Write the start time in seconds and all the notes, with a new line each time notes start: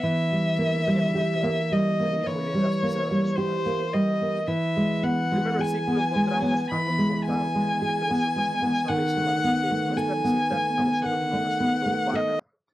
0.03 E3 E5
0.32 G3
0.58 A#3
0.87 G3
1.15 G4
1.43 A#3
1.72 G3 D#5
2.00 A#3
2.27 E3 C#5
2.54 G3
2.83 A#3
3.11 G3
3.36 G4 C5
3.66 A#3
3.93 G3 D#5
4.22 A#3
4.47 E3 E5
4.77 G#3
5.03 B3 F#5
5.32 G#3
5.59 G#4 G#5
5.88 B3
6.16 G#3
6.42 B3
6.71 E3 B5
6.98 G#3
7.27 B3 G#5
7.55 G#3
7.82 G#4
8.10 B3
8.36 G#3
8.62 B3
8.88 D#3 F#5
9.17 A3
9.44 B3
9.71 A3
9.96 A4 G#5
10.24 B3
10.51 A3
10.79 B3
11.05 D#3 F#5
11.33 A3
11.60 B3
11.86 A3
12.13 A4 D#5